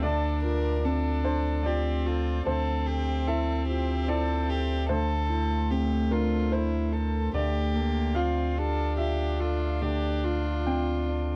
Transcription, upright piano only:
Already playing: A4
0.03 D2 D5
0.44 F4
0.85 C4
1.25 D4 C5
1.63 F4 D5
2.06 A4
2.46 D2 C5
2.88 A4
3.27 E4 E5
3.69 F4
4.08 E4 D5
4.49 A4
4.89 D2 C5
5.30 E4
5.71 C4
6.11 D4 A#4
6.52 E4 C5
6.93 A4
7.34 D2 D5
7.74 A4
8.15 F4 F5
8.57 G4
8.97 F4 E5
9.40 A4
9.82 D2 D5
10.25 F4
10.67 C4 G5
11.09 D4

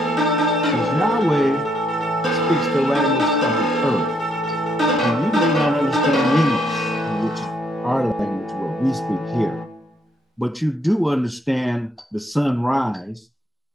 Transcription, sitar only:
Already playing: A#3
0.06 A4
0.17 D4
0.28 A4
0.38 D4
0.51 A4
0.63 A#3
0.76 A4
0.86 A4
0.98 A4
1.09 A4
1.20 A4
1.32 A4
1.42 A4
1.54 A4
1.65 A4
1.75 A4
1.88 A4
2.01 A4
2.24 A#3
2.36 A4
2.47 A4
2.60 A4
2.71 A4
2.84 A4
2.95 D4
3.07 A4
3.19 D4
3.31 A4
3.41 A#3
3.52 A4
3.75 A4
3.98 A4
4.08 A4
4.20 A4
4.31 A4
4.44 A4
4.52 A4
4.66 A4
4.79 D4
4.88 A#3
4.99 A3
5.12 A4
5.23 A4
5.33 D4
5.41 A#3
5.55 A3
5.68 A4
5.79 A4
5.93 D4
6.03 A#3
6.13 A3

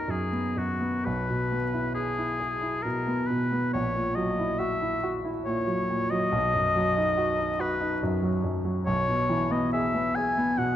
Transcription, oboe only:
Already playing: A#4
0.10 G#4
0.58 F#4
1.05 B4
1.95 G#4
2.83 A#4
3.26 B4
3.73 C#5
4.15 D#5
4.59 E5
5.45 C#5
6.10 D#5
7.61 B4
8.86 C#5
9.51 D#5
9.73 E5
10.15 G#5
10.58 F#5

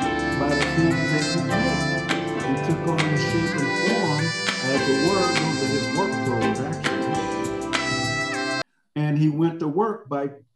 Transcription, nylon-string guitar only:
0.00 C4 D4 E4 F4
0.06 A4
1.49 C4 D4 E4 F4 A4
2.08 C4 D4 E4 F4 A4
2.36 A3 D4 F4
2.42 G4 B4
3.86 A3 D4 F4 G4 B4
4.73 A3 C4 E4
4.78 G4 C5
6.41 A3 C4 E4 G4 C5
6.83 A3 C4 E4 G4 C5
7.11 C4 D4 E4
7.16 G4 B4

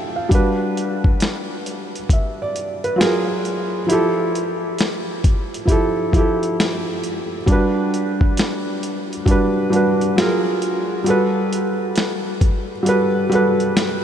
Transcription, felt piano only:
Already playing: F3 E4 G4 A4 E5 F5 G5 A5
0.16 F5
0.29 G3 D4 F#4
0.35 B4
2.13 E5
2.42 D5
2.84 B4
2.96 F#3 F4
3.00 G#4 A#4
3.87 F3 E4
3.91 G4 A4
5.65 F3 E4 G4
5.71 A4
6.12 F3 E4
6.16 G4 A4
7.46 G3 D4 F#4
7.52 B4
9.26 G3 D4 F#4
9.31 B4
9.70 G3 D4 F#4
9.76 B4
10.16 F#3 F4
10.20 G#4 A#4
11.04 G3 F#4
11.08 A4 B4
12.83 G3 F#4
12.87 A4 B4
13.29 G3 F#4 A4
13.35 B4

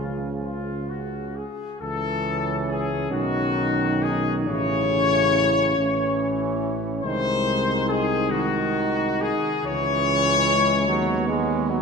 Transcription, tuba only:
Already playing: C#2
1.81 C#2
3.11 B1
4.48 A1
5.78 A1
7.04 C2
9.64 C#2
10.89 D#2

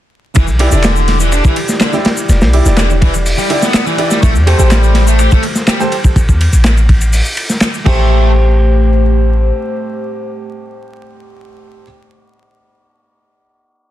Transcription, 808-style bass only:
0.36 E1
0.48 B1
0.72 E1
2.29 E1
2.41 B1
2.65 E1
4.23 A1
4.35 E2
4.59 A1
6.16 A1
6.29 E2
6.53 A1
7.86 A1

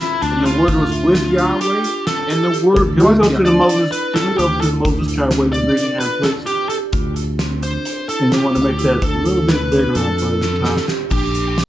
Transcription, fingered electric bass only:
0.22 D2
0.68 D2
2.77 D2
4.39 D2
4.85 D2
6.93 D2
8.56 D2
9.02 D2
9.95 F2
11.12 A#1

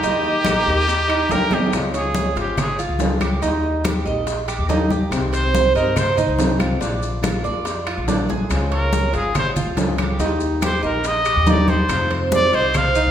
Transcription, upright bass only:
0.03 D#2
0.46 A#1
0.67 D#2
1.31 D2
1.73 C#2
2.36 G#1
2.89 C#2
3.42 D#2
4.06 A#1
4.59 D#2
5.11 C2
5.75 G2
6.28 C2
6.81 A#1
7.45 F2
7.98 A#1
8.50 C#2
9.14 G#1
9.67 C#2
10.19 D#2
10.83 A#1
11.36 D#2
11.90 F2
12.53 C2
13.07 F2

